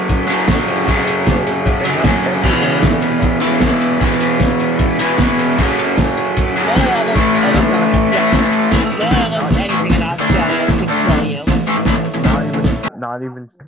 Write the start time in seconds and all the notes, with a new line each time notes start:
Already playing: F#2 C#3 F#3 F#4 A4 C#5
0.09 kick, ride
0.27 C#3 F#3, ride
0.32 F#2
0.47 F#2 C#3, kick, snare, ride
0.52 F#3
0.68 ride
0.86 F#2 C#3, kick, ride
0.91 F#3
1.07 ride
1.27 kick, snare, ride
1.47 ride
1.66 kick, ride
1.84 C#3 F#3, ride
1.90 F#2
2.04 F#2 C#3, kick, snare, ride
2.09 F#3
2.23 ride
2.43 E2 B2 E4 G#4 B4, kick, crash
2.48 E3
2.63 ride
2.82 kick, snare, ride
3.02 ride
3.22 kick, ride
3.40 B2 E3, ride
3.46 E2
3.60 E2 B2, kick, snare, ride
3.66 E3
3.81 ride
4.00 E2 B2, kick, ride
4.05 E3
4.20 ride
4.39 kick, snare, ride
4.60 ride
4.79 kick, ride
4.99 B2 E3, ride
5.04 E2
5.18 E2 B2, kick, snare, ride
5.23 E3
5.39 ride
5.57 F#2 C#3 F#4 A4 C#5, kick, ride
5.63 F#3
5.79 ride
5.97 kick, snare, ride
6.17 ride
6.36 kick, ride
6.56 C#3 F#3, ride
6.61 F#2
6.76 F#2 C#3, kick, snare, ride
6.80 F#3
6.96 ride
7.15 A2 E3 E4 A4 C#5, kick, ride
7.20 A3
7.35 ride
7.54 kick, snare, ride
7.74 ride
7.93 kick, ride
8.12 E3 A3, ride
8.17 A2
8.31 A2 E3, kick, snare, ride
8.36 A3
8.52 ride
8.71 A2 E3, kick, snare, crash
8.82 A2 E3
8.92 muted overdriven electric guitar stroke
9.01 A2 E3
9.11 D3 A3, kick, snare, open hi-hat
9.21 A2 E3
9.40 A2 E3
9.51 kick, snare, open hi-hat
9.69 A2 E3
9.80 A2 E3
9.90 A2 E3, kick, snare, open hi-hat
10.19 D3 A3 D4
10.30 kick, snare, open hi-hat
10.48 E3 B3 E4
10.68 A2 E3, kick, snare, open hi-hat
10.79 A2 E3
10.88 D3 A3 D4
11.08 kick, snare, open hi-hat
11.19 A2 E3
11.47 A2 E3, kick, snare, open hi-hat
11.67 A2 E3
11.77 A2 E3
11.84 A2 E3 E4 A4 C#5, kick, snare, open hi-hat
11.95 A2 E3
12.05 muted overdriven electric guitar stroke
12.14 A2 E3
12.24 D3 A3, kick, snare, open hi-hat
12.33 A2 E3
12.54 A2 E3
12.64 kick, snare, open hi-hat
12.83 A2 E3